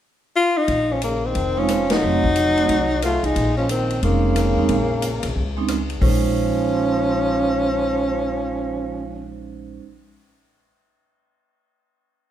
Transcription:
0.36 tenor saxophone F4
0.58 tenor saxophone D#4
0.68 upright bass A#1, kick, ride
0.91 trombone F3, tenor saxophone C#4
1.02 trombone C#3, tenor saxophone A#3, hi-hat pedal, ride
1.25 trombone D#3, tenor saxophone C4
1.35 upright bass F1, kick, ride
1.57 trombone F3, vibraphone G#3 C4 C#4 D#4, tenor saxophone C#4
1.68 cross-stick, hi-hat pedal, ride
1.90 trombone F#3, tenor saxophone D#4, snare, ride
2.03 upright bass F1, vibraphone F#3 A3 C4 D#4
2.24 kick
2.36 hi-hat pedal, ride
2.57 vibraphone F#3 A3 C4 D#4, ride
2.69 upright bass C2, kick, ride
3.02 trombone A3, tenor saxophone F4, cross-stick, hi-hat pedal, ride
3.23 upright bass C2, trombone G#3, tenor saxophone D#4, ride
3.36 upright bass A#1, kick, ride
3.58 trombone F3, tenor saxophone C#4
3.69 trombone D#3, tenor saxophone C4, hi-hat pedal, ride
3.90 ride
4.03 upright bass F1, trombone C#3, vibraphone G#3 C4 C#4 D#4, tenor saxophone A#3, kick, ride
4.36 cross-stick, hi-hat pedal, ride
4.57 upright bass F2, vibraphone G#3 C4 C#4 D#4
4.69 upright bass A#1, kick, ride
5.02 hi-hat pedal, ride
5.23 upright bass B1, ride
5.35 upright bass C#2, kick
5.57 vibraphone G#3 C4 C#4 D#4
5.68 cross-stick, hi-hat pedal, ride
5.90 ride
6.00 upright bass A#1, trombone F3, vibraphone G#3 C#4 D#4 C5, tenor saxophone C#4, kick, open hi-hat

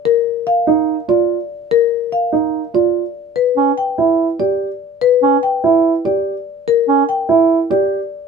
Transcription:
0.05 marimba A#4
0.47 marimba F5
0.67 grand piano D#4
1.08 grand piano F4, marimba D5
1.71 marimba A#4
2.12 marimba F5
2.32 grand piano D#4
2.74 grand piano F4, marimba D5
3.36 marimba B4
3.57 bass clarinet C#4
3.78 marimba G5
3.98 grand piano E4
4.39 grand piano G4, marimba D5
5.01 marimba B4
5.22 bass clarinet C#4
5.43 marimba G5
5.64 grand piano E4
6.05 grand piano G4, marimba D5
6.68 marimba A#4
6.88 bass clarinet C#4
7.09 marimba G5
7.29 grand piano E4
7.70 grand piano G4, marimba D5

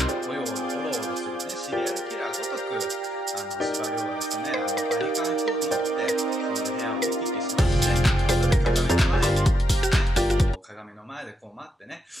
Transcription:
Already playing: ambient pad C4
0.08 ambient pad F4, upright piano F4 G#4 C5 D5 G5, analog synth pad F4 G#4 D5 G6, shaker
0.23 shaker
0.46 shaker
0.56 shaker
0.62 ambient pad C5
0.70 shaker
0.83 ambient pad G#4
0.93 shaker
1.03 shaker
1.16 shaker
1.40 shaker
1.49 shaker
1.63 shaker
1.72 upright piano F4 G4 A#4 D5 G5, ambient pad G4, analog synth pad G4 F5 A#5
1.87 shaker
1.96 ambient pad D5, shaker
2.10 shaker
2.34 shaker
2.43 shaker
2.48 ambient pad G5
2.57 ambient pad A#5, shaker
2.80 shaker
2.90 shaker
3.04 shaker
3.27 shaker
3.37 shaker
3.51 shaker
3.60 analog synth pad D#4 D5 G5, upright piano D#4 G4 A#4 D5 G5, ambient pad D#4
3.74 ambient pad A#4, shaker
3.84 shaker
3.98 ambient pad F5, shaker
4.21 shaker
4.31 shaker
4.45 shaker
4.54 synth pluck C5
4.68 shaker
4.77 synth pluck A#4, shaker
4.91 synth pluck A#4, shaker
5.01 synth pluck G4
5.15 shaker
5.25 shaker
5.38 shaker
5.48 synth pluck A#4
5.62 shaker
5.71 analog synth pad C4 D#4 A#4, ambient pad C4, upright piano D#4 A#4 C5 D5 G5, shaker
5.84 ambient pad G4, shaker
6.08 synth pluck A#4, shaker
6.18 shaker
6.32 shaker
6.56 ambient pad D#4, shaker
6.65 swell, shaker
6.79 shaker
7.02 synth pluck A#4, shaker
7.12 shaker
7.26 shaker
7.49 shaker
7.58 analog synth bass F1, upright piano F4 G#4 C5 D5 G5, ambient pad F4, analog synth pad F5 D6 G6, kick, closed hi-hat, crash, impact, shaker
7.72 closed hi-hat
7.82 open hi-hat, shaker
7.96 closed hi-hat, shaker
8.05 kick, clap, closed hi-hat, shaker
8.12 ambient pad C5
8.19 closed hi-hat
8.29 analog synth bass F1, upright piano F4 G#4 C5 D5 G5, synth pluck C5, open hi-hat, shaker
8.33 ambient pad G#5
8.43 closed hi-hat, shaker
8.52 synth pluck A#4, kick, closed hi-hat, shaker
8.66 analog synth bass F1, upright piano F4 G#4 C5 D5 G#5, synth pluck A#4, closed hi-hat
8.76 open hi-hat, shaker
8.89 analog synth bass F2, upright piano F4 G#4 C5 D5 A#5, closed hi-hat, shaker
8.99 kick, clap, closed hi-hat, shaker
9.13 analog synth bass F1, upright piano F4 G#4 C5 D5 G#5
9.22 analog synth bass G1, upright piano F4 G4 A#4 D5 C6, analog synth pad G4 F5 A#5, ambient pad G4, open hi-hat, shaker
9.36 closed hi-hat, shaker
9.46 kick, closed hi-hat, shaker
9.60 closed hi-hat
9.69 kick, open hi-hat, shaker
9.75 ambient pad A#5 D6
9.83 synth pluck G4, closed hi-hat, shaker
9.93 ambient pad G5, kick, clap, closed hi-hat, shaker
10.07 closed hi-hat
10.16 analog synth bass G1, synth pluck F4, upright piano F4 G4 A#4 D5 G5, open hi-hat, shaker
10.30 synth pluck F4, closed hi-hat, shaker
10.40 kick, closed hi-hat, shaker

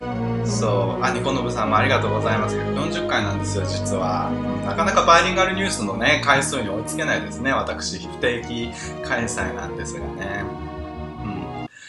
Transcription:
Already playing: harp B2 F#3 D#4 F#4 B4, viola section B3, violin section F#5
0.11 double bass section A#1, tuba A#1, cello section A#2, harp A#2, viola section A#3, violin section C#5
0.30 harp A#3
0.49 viola section G#3, harp C#5
0.68 viola section F#3, harp F#4
0.88 tuba B1, double bass section B1, harp B2, cello section B2, violin section A#4 B4 D#5
1.07 harp A#3
1.26 harp D#5
1.45 harp D#4
1.65 tuba G#1, double bass section G#1, harp G#2, cello section G#2, viola section C#4, violin section G#4
1.84 harp B3, viola section D#4
2.03 viola section B4, harp D#5
2.23 harp D#4, viola section A#4
2.43 harp D#3, viola section G#4
2.62 harp B3
2.82 viola section F4, harp D#5
3.00 harp D#4
3.20 double bass section G1, tuba G1, harp G2, cello section G2, viola section D#4, violin section A#4 D#5
3.39 harp A#3
3.58 viola section C#4, harp D#5
3.78 viola section B3, harp D#4
3.97 double bass section G#1, tuba G#1, cello section G#2, harp G#2, violin section G#4 D#5
4.17 harp G#3
4.36 harp D#5
4.56 harp D#4
4.75 tuba F#1, double bass section F#1, harp F#2, cello section F#2, viola section G#3, violin section A#4
4.94 viola section A#3, harp A#3
5.12 viola section F#4, harp D#5
5.32 harp D#4, viola section F4
5.52 double bass section G#1, tuba G#1, harp G#2, cello section G#2, viola section D#4, violin section G#4 B4 F5
5.71 harp F4 B4
5.92 double bass section A#1, tuba A#1, harp A#2, cello section A#2, viola section A#3, violin section D5
6.12 harp D4 B4, viola section D4
6.34 double bass section D#2, tuba D#2, harp D#3, cello section D#3, timpani D#3, viola section D#4, violin section F#4 A#4 D#5
6.55 harp D#4
6.76 cello section F#3, harp F#4
6.97 cello section A#3, harp A#4
7.18 harp F#3, cello section G#3
7.40 cello section F#3, harp D#4
7.61 cello section D#3, harp F#4
7.81 cello section F3, harp A#4
8.01 double bass section D#2, cello section D#2, harp D#3, viola section F#3 A#3, violin section A#3 D#4 G#4, french horn section A#3 F#4, clarinet F4
8.22 double bass section D#2, cello section D#2, viola section F#3 A#3, violin section A#3 D#4 A#4, harp D#4
8.42 cello section D#2, double bass section D#2, viola section F#3 A#3, violin section A#3 D#4 F#5, clarinet D#4, harp F#4
8.61 cello section D#2, double bass section D#2, viola section F#3 A#3, violin section A#3 D#4 F5, harp A#4
8.81 cello section D#2, double bass section D#2, viola section F#3 A#3, harp F#3, violin section A#3 D#4 D#5, clarinet F#4
9.01 double bass section D#2, cello section D#2, viola section F#3 A#3, violin section A#3 D#4, harp D#4
9.20 double bass section D#2, cello section D#2, viola section F#3 A#3, violin section A#3 D#4 B4, harp F#4, clarinet F#4
9.40 double bass section D#2, cello section D#2, viola section F#3 A#3, violin section A#3 D#4, harp A#4
9.59 double bass section D2, cello section D2, harp D3, viola section F3 A#3, violin section A#3 F4 A#4, french horn section F4, clarinet F4
9.79 double bass section D2, cello section D2, viola section F3 A#3, harp F3, violin section A#3 F4
9.99 double bass section D2, cello section D2, viola section F3 A#3, violin section A#3 F4 G#4, harp A#4
10.19 double bass section D2, cello section D2, viola section F3 A#3, violin section A#3 F4 F#4, harp F4
10.38 double bass section D#2, cello section D#2, viola section D#3 A#3, harp D#3, french horn section D#4, violin section D#4 F#4, clarinet D#4
10.58 double bass section D#2, cello section D#2, viola section D#3 A#3, violin section D#4 F#4, harp D#4
10.78 double bass section D#2, cello section D#2, viola section D#3 A#3, clarinet A#3, violin section D#4 F#4, harp F#4
10.96 double bass section D#2, cello section D#2, viola section D#3 A#3, violin section D#4 F#4, harp A#4
11.16 double bass section B1, cello section B2, harp B2, viola section F#3 B3, french horn section B3, clarinet B3, violin section D#4 F#4
11.35 double bass section B1, cello section B2, harp F#3, viola section F#3 B3, violin section D#4 F#4 G#4
11.55 double bass section B1, cello section B2, viola section F#3 B3, violin section D#4 F#4 F5, harp B4

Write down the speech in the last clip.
そう、あ、ニコノブさんもありがとうございます。140回なんですよ、実は。うん、なかなかバイリンガルニュースのね、回数に追いつけないですね、私。不定期開催なんですがね。うん。